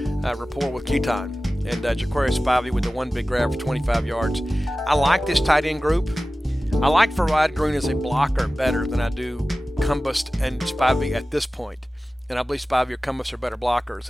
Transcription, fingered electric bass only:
X:1
M:4/4
L:1/16
Q:"Swing 16ths" 1/4=108
K:G
V:1 name="Fingered electric bass" clef=bass
G,,,2 z4 G,,, z3 G,,,2 z A,,, G,,, _A,,, | G,,, z2 G,, z2 G,,,2 D,, z D, z D,, z G,,, z | G,,, z2 G,,, z2 C,, z3 A,,,2 z2 C,, _A,,, | G,,, z2 G,, z2 G,,,2 D,, z D, z D,, z G,,, z |
G,,, z2 G,,, z2 C,, z3 A,,,2 z2 G,,,2 | z16 |]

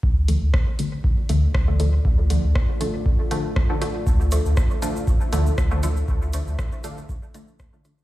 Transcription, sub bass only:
X:1
M:4/4
L:1/16
Q:"Swing 16ths" 1/4=119
K:Dm
V:1 name="Sub bass" clef=bass
D,,2 z D,, z6 D,, z D,,3 z | D,,2 z D,, z12 | D,,2 z D,, z6 D,, z D,,3 z | D,,2 z D,, z12 |]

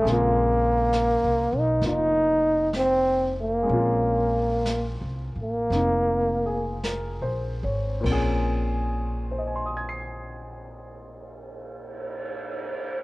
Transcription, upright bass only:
X:1
M:4/4
L:1/8
Q:"Swing" 1/4=56
K:Bbm
V:1 name="Upright bass" clef=bass
B,,,2- (3B,,, C,, _C,, F,,,4 | B,,,2- (3B,,, C,, =A,,, F,,,2- (3F,,, B,,, _A,,, | B,,,8 |]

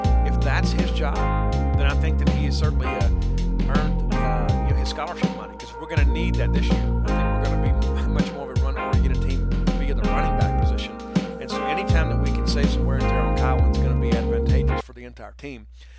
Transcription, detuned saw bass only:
X:1
M:4/4
L:1/16
Q:"Swing 16ths" 1/4=81
K:Fm
V:1 name="Detuned saw bass" clef=bass
B,,,6 A,,,2 D,,6- D,, z | F,,,6 E,,,2 C,, z6 z | B,,,6 A,,,4 D,, A,,, z4 | F,,,6 E,,,2 C,, z6 z |
B,,,6 A,,,2 D,,6- D,, z |]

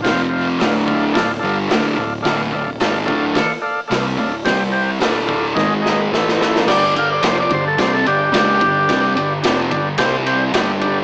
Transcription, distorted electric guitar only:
X:1
M:4/4
L:1/8
Q:1/4=109
K:Gdor
V:1 name="Distorted electric guitar" clef=bass
[F,,C,F,]2 [D,,A,,D,]2 [D,,A,,] [G,,D,G,] [D,,A,,D,] [D,,A,,] | [D,,A,,D,] [D,,A,,] [^G,,_E,^G,] [D,,A,,D,] z2 [C,=G,C] [D,,A,,] | [C,G,C]2 [D,,A,,D,]2 [^G,,^D,^G,]2 [A,,E,A,]2 | [G,,D,G,] [G,,D,] [F,,C,F,] [G,,D,] [C,G,C] [G,,D,] [^C,^G,^C] [=G,,D,] |
[C,G,C] [G,,D,] [F,,C,F,] [G,,D,] [C,G,C]2 [G,,D,G,]2 |]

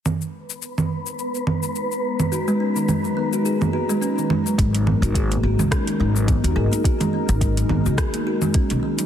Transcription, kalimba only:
X:1
M:4/4
L:1/16
Q:"Swing 16ths" 1/4=106
K:G#m
V:1 name="Kalimba"
z16 | F G, C D, G, F, B, F G A, F G, C D, G, F, | G, F, B, F G A, F G, C D, G, F, B, F G A, | F G, C D, G, F, B, F G A, F G, C D, G, F, |]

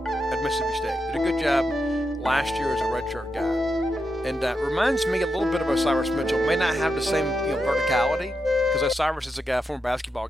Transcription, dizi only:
X:1
M:4/4
L:1/16
Q:1/4=109
K:none
V:1 name="Dizi"
a/2 g/2 a4- a g2 e2 e2 d3 z | a6- a3/2 g/2 e3 g/2 A/2 G4 | A2 A4 E6 A4 | G2 G4 c4 z2 c3- c/2 z/2 |]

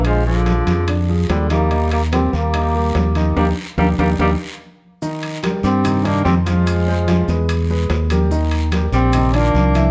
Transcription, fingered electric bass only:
X:1
M:4/4
L:1/8
Q:1/4=145
K:Eb
V:1 name="Fingered electric bass" clef=bass
B,,,3 F,,3 E,,2- | E,,3 E,,3 E,,2 | E,, z E,, E,, E,, z3 | [K:Cm] z3 G,,3 F,,2- |
F,,3 =E,,3 _E,,2- | E,,3 B,,,3 C,,2 |]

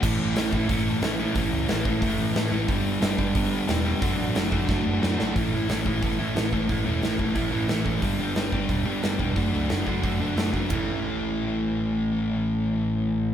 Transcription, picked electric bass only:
X:1
M:4/4
L:1/8
Q:1/4=180
K:Amix
V:1 name="Picked electric bass" clef=bass
A,,, A,,, A,,, A,,, A,,,2 A,,,2 | A,,, C,, A,,, A,,, A,,, A,,, A,, A,,, | G,,, G,,, G,,, G,,, G,,,2 E,,,2 | F,,, A,,, F,,, F,,, F,,, F,,, F,, ^G,,, |
A,,, A,,, A,,, A,,, G,,, A,,, A,,, A,,, | A,,, E,,, A,,, A,,, A,,, A,,, A,,, A,,, | G,,, G,,, G,,, G,,, E,,, G,,, G,,, E,,, | F,,, C,, F,,, F,,, F,,, F,,, F,,, F,,, |
A,,,8- | A,,,8 |]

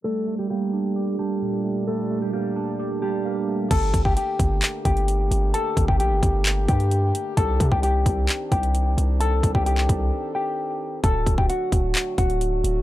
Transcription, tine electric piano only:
X:1
M:4/4
L:1/8
Q:1/4=131
K:Gm
V:1 name="Tine electric piano"
G, A, B, D G D B,, A, | G, A, B, D G D B, A, | z8 | z8 |
z8 | z8 | z8 |]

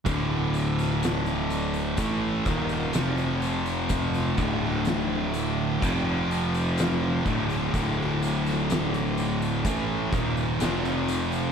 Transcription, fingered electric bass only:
X:1
M:4/4
L:1/8
Q:1/4=63
K:Dm
V:1 name="Fingered electric bass" clef=bass
D,,,4 A,,, _E,,, F,,,2- | F,,, D,,,3 F,,,3 D,,, | D,,,4 A,,, _E,,, F,,,2 |]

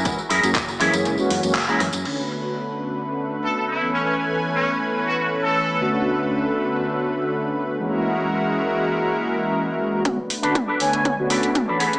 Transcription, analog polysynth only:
X:1
M:4/4
L:1/16
Q:1/4=120
K:Bdor
V:1 name="Analog polysynth"
[E,G,^A,CF] z2 [E,G,A,CF] z2 [E,G,A,CG]3 [E,G,A,CF]2 [E,G,A,CF] z [E,G,A,CE]2 z | [D,A,B,CF]12- [D,A,B,CF]2 [E,A,B,CA]2- | [E,A,B,CA]12- [E,A,B,CA]2 [D,A,B,CF]2- | [D,A,B,CF]12- [D,A,B,CF]2 [E,G,^A,CF]2- |
[E,G,^A,CF]16 | [D,A,B,CF] z2 [D,A,B,CF] z2 [D,A,B,cg]3 [D,A,B,CF]2 [D,A,B,CF] z [E,A,B,CF]2 z |]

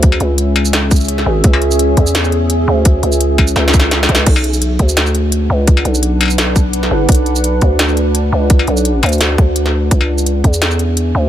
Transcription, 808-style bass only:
X:1
M:4/4
L:1/8
Q:"Swing 16ths" 1/4=170
K:Bdor
V:1 name="808-style bass" clef=bass
D,, C,,6 G,,, | C,,3 E,,4 D,,- | D,, C,,3 C,,3 C,, | B,,,3 D,,4 C,,- |
C,, B,,,6 F,,, | B,,,3 D,,4 C,,- | C,, B,,,2 D,,2 D,,3 | C,,3 E,,4 D,, |]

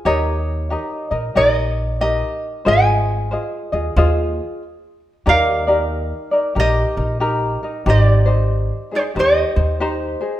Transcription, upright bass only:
X:1
M:4/4
L:1/8
Q:"Swing" 1/4=92
K:Ab
V:1 name="Upright bass" clef=bass
E,,3 B,,, B,,,4 | A,,,3 E,, E,,2 z2 | [K:Eb] E,,4 B,,, B,,,3 | A,,,4 E,, E,,3 |]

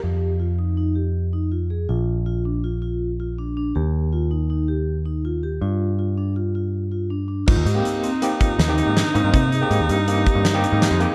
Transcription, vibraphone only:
X:1
M:5/4
L:1/8
Q:1/4=161
K:Ablyd
V:1 name="Vibraphone"
G2 F E E G2 E F A | F2 F D F F2 F D D | G2 F E E G2 E F G | F2 F D F F2 F D D |
F G2 C E F E2 D C | C A2 G E G G2 G A |]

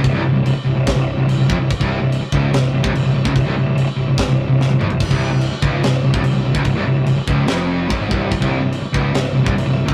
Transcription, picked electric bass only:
X:1
M:4/4
L:1/16
Q:1/4=145
K:none
V:1 name="Picked electric bass" clef=bass
C,,, C,,, C,,, C,,, C,,, z C,,, C,,,2 C,,,2 C,,, C,,, C,,, F,,, C,,, | z C,,,2 C,,,2 z _D,,,2 C,,,2 C,,, C,,, C,,, C,,, C,,, D,,, | C,,, C,,, C,,, C,,, C,,, z C,,, C,,,2 C,,,2 C,,, C,,, C,,, F,,, C,,, | z C,,,2 C,,,2 z _D,,,2 C,,,2 C,,, C,,, C,,, C,,, C,,, D,,, |
C,,, C,,, C,,, C,,, C,,, z _D,,,2 F,,,4 _A,,,2 C,,,2 | z C,,,2 C,,,2 z _D,,,2 C,,,2 C,,, C,,, C,,, C,,, C,,, D,,, |]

